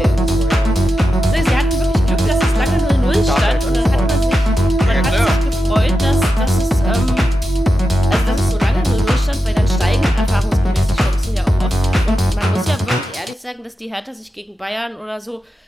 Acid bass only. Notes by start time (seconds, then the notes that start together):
0.04 F#2
0.17 F#3
0.28 F#2
0.65 A3
0.76 F#2
0.99 F#2
1.13 F#3
1.23 F#2
1.36 F#2
1.47 B2
1.95 F#2
2.08 F#3
2.19 F#2
2.55 A3
2.66 F#2
2.90 F#2
3.03 F#3
3.14 F#2
3.27 F#2
3.38 B2
3.85 F#2
3.98 F#3
4.09 F#2
4.46 A3
4.57 F#2
4.81 F#2
4.94 F#3
5.04 F#2
5.18 F#2
5.28 F#2
5.76 F#2
5.89 F#3
6.00 F#2
6.23 E2
6.37 A3
6.47 F#2
6.71 F#2
6.84 F#3
6.95 F#2
7.08 F#2
7.19 B2
7.66 F#2
7.79 F#3
7.90 F#2
8.14 E2
8.27 A3
8.38 F#2
8.61 F#2
8.75 F#3
8.85 F#2
8.98 F#2
9.09 B2
9.57 F#2
9.70 F#3
9.81 F#2
10.04 E2
10.17 A3
10.28 F#2
10.52 F#2
10.65 F#3
10.76 F#2
10.89 F#2
10.99 B2
11.47 F#2
11.60 F#3
11.71 F#2
11.95 E2
12.08 A3
12.18 F#2
12.42 F#2
12.55 F#3
12.66 F#2
12.79 F#2
12.90 B2